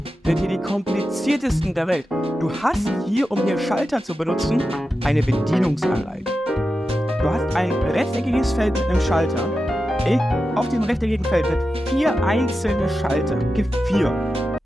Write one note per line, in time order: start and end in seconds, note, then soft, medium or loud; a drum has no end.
0.05 snare medium
0.24 0.36 D#3 medium
0.24 0.66 F#3 medium
0.24 0.66 A3 soft
0.24 0.66 C#4 soft
0.24 0.66 D#4 soft
0.24 0.66 F4 medium
0.24 snare soft
0.36 0.56 C#3 medium
0.36 brush sweep medium
0.36 snare medium
0.67 snare medium
0.86 1.27 F#3 medium
0.86 1.27 A3 soft
0.86 1.27 C4 medium
0.86 1.27 D#4 medium
0.86 1.27 G#4 medium
0.86 snare soft
0.98 brush sweep soft
0.98 snare soft
1.29 snare medium
1.48 1.60 D#3 loud
1.48 snare soft
1.61 1.80 C#3 medium
1.61 brush sweep soft
1.61 snare medium
1.92 snare medium
2.11 2.51 E3 medium
2.11 2.51 B3 medium
2.11 2.51 C#4 medium
2.11 2.51 D#4 medium
2.11 2.51 G#4 medium
2.23 brush sweep medium
2.23 snare soft
2.54 snare medium
2.73 2.86 G#3 loud
2.73 snare soft
2.85 3.02 F#3 soft
2.85 2.98 F#3 medium
2.85 3.02 A#3 soft
2.85 3.03 B3 soft
2.85 3.03 D#4 soft
2.85 3.03 G#4 medium
2.85 brush sweep medium
2.85 snare soft
3.16 snare medium
3.35 3.76 F3 medium
3.35 3.76 B3 medium
3.35 3.76 C#4 medium
3.35 3.76 D4 medium
3.35 3.76 B4 medium
3.35 snare soft
3.46 brush sweep soft
3.46 snare soft
3.77 snare medium
3.97 snare soft
4.08 brush sweep medium
4.08 snare soft
4.28 4.69 F#3 medium
4.28 4.68 A3 medium
4.28 4.69 C#4 medium
4.28 4.69 E4 medium
4.28 4.69 G#4 medium
4.38 snare medium
4.43 4.60 D#3 medium
4.58 4.73 C3 medium
4.58 snare soft
4.69 4.90 C#3 medium
4.69 brush sweep medium
4.69 snare soft
4.91 5.02 B2 medium
5.01 5.22 A#2 medium
5.01 snare medium
5.20 5.33 A2 medium
5.20 snare soft
5.32 5.53 G#2 medium
5.32 5.50 F#3 medium
5.32 5.50 A3 medium
5.32 5.50 C#4 medium
5.32 5.50 D#4 medium
5.32 5.50 G#4 medium
5.32 brush sweep medium
5.32 snare medium
5.53 5.64 B2 medium
5.63 5.82 D#3 medium
5.63 snare medium
5.82 5.94 F3 medium
5.82 5.94 F#3 loud
5.82 5.94 A#3 medium
5.82 5.94 C#4 soft
5.82 5.94 D#4 medium
5.82 5.94 G4 medium
5.82 snare soft
5.94 brush sweep medium
5.94 snare soft
6.26 6.46 C5 medium
6.26 snare medium
6.46 7.05 D#4 medium
6.46 7.05 G4 medium
6.46 6.90 A#4 medium
6.46 snare soft
6.56 6.85 G#2 medium
6.56 brush sweep soft
6.56 kick soft
6.88 7.17 A2 medium
6.88 7.09 C5 medium
6.88 snare medium
6.88 hi-hat pedal medium
7.07 7.20 D#5 medium
7.07 snare soft
7.19 7.48 D#2 medium
7.19 7.39 D#4 medium
7.19 7.40 G4 medium
7.19 7.38 C5 medium
7.19 brush sweep soft
7.19 kick soft
7.38 7.79 D#4 medium
7.38 7.69 G4 medium
7.38 7.71 A#4 medium
7.49 7.79 G#2 medium
7.49 snare medium
7.49 hi-hat pedal soft
7.70 8.10 A#3 medium
7.70 8.10 C#4 soft
7.70 7.82 F4 medium
7.70 8.11 G4 medium
7.70 7.81 C5 medium
7.70 snare soft
7.81 8.28 G2 medium
7.81 8.41 F4 medium
7.81 8.72 A#4 medium
7.81 8.78 C#5 medium
7.81 brush sweep soft
7.81 kick soft
8.01 snare soft
8.13 snare medium
8.13 hi-hat pedal medium
8.31 8.42 C#2 medium
8.31 8.73 A#3 medium
8.31 8.73 C#4 medium
8.31 8.73 E4 medium
8.31 8.73 G4 medium
8.43 9.03 C2 medium
8.43 brush sweep soft
8.43 kick soft
8.75 8.95 C5 medium
8.75 snare medium
8.75 hi-hat pedal medium
8.94 9.06 D#4 medium
8.94 9.06 G4 medium
8.94 9.38 A#4 medium
8.94 kick medium
8.94 ride medium
9.05 9.65 F2 medium
9.05 9.93 G#3 medium
9.05 9.93 C4 medium
9.05 9.93 D#4 medium
9.05 9.93 G4 medium
9.05 brush sweep soft
9.36 9.52 C5 medium
9.36 snare medium
9.36 hi-hat pedal soft
9.52 9.57 C#5 medium
9.56 9.67 D#5 medium
9.68 9.97 C2 medium
9.68 10.28 G#4 medium
9.68 9.89 C5 medium
9.68 9.87 F5 medium
9.68 brush sweep soft
9.68 kick soft
9.88 10.29 C5 medium
9.88 10.29 D#5 medium
9.88 10.20 G5 medium
9.99 10.28 A#2 medium
9.99 snare medium
9.99 hi-hat pedal medium
10.20 10.31 G#5 medium
10.30 10.89 D#2 medium
10.30 10.49 B3 medium
10.30 10.49 D4 soft
10.30 10.49 F#4 soft
10.30 10.49 G4 medium
10.30 10.90 A#4 medium
10.30 10.90 C#5 medium
10.30 11.27 F#5 medium
10.30 brush sweep soft
10.30 kick soft
10.51 10.78 A#3 medium
10.51 10.77 C#4 soft
10.51 10.78 F4 soft
10.51 10.78 F#4 medium
10.61 snare medium
10.61 hi-hat pedal soft
10.72 snare soft
10.80 snare soft
10.82 snare soft
10.92 11.52 D2 medium
10.92 brush sweep soft
10.92 kick soft
11.23 11.44 C5 medium
11.23 snare medium
11.23 hi-hat pedal medium
11.43 12.03 F4 medium
11.43 11.83 A#4 medium
11.43 snare soft
11.54 12.01 C#2 medium
11.54 brush sweep soft
11.54 kick soft
11.74 snare soft
11.85 12.06 C5 medium
11.85 snare medium
11.85 hi-hat pedal soft
12.05 12.46 G#3 medium
12.05 12.46 A#3 medium
12.05 12.46 D#4 medium
12.05 12.18 F4 medium
12.05 12.18 D#5 medium
12.05 muted upright bass stroke soft
12.05 snare soft
12.17 12.76 F2 medium
12.17 12.37 F4 medium
12.17 12.76 G#4 medium
12.17 12.37 C5 medium
12.17 brush sweep soft
12.17 kick soft
12.37 12.77 F4 medium
12.37 12.69 A#4 medium
12.48 snare medium
12.48 hi-hat pedal medium
12.67 12.80 C5 medium
12.67 kick soft
12.67 snare soft
12.78 13.26 D#2 medium
12.78 13.28 F#4 medium
12.78 13.10 G4 medium
12.78 13.69 C#5 medium
12.78 brush sweep medium
12.78 kick soft
13.09 13.28 G#3 medium
13.09 13.28 C4 medium
13.09 13.28 D4 medium
13.09 13.28 G4 medium
13.09 snare medium
13.09 hi-hat pedal medium
13.29 13.40 A#2 medium
13.29 13.57 G3 medium
13.29 13.57 B3 soft
13.29 13.57 C#4 soft
13.29 13.57 F#4 medium
13.40 13.88 B1 medium
13.40 brush sweep soft
13.40 kick soft
13.72 13.93 B4 medium
13.72 snare medium
13.72 hi-hat pedal medium
13.92 14.03 A1 medium
13.92 14.03 D#4 medium
13.92 14.03 G4 medium
13.92 14.32 A#4 medium
14.03 14.58 G#1 medium
14.03 14.58 A#3 medium
14.03 14.58 C4 medium
14.03 14.58 D#4 medium
14.03 14.58 G4 medium
14.03 brush sweep soft
14.03 kick soft
14.34 14.53 C5 medium
14.34 snare medium
14.34 hi-hat pedal medium
14.54 14.58 D#5 medium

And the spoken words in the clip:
sind hier die kompliziertesten der Welt. Du hast hier, um hier Schalter zu benutzen, eine Bedienungsanleitung. Du hast ein rechteckiges Feld mit einem Schalter. Auf diesem rechteckigen Feld sind vier einzelne Schalter. Okay, vier.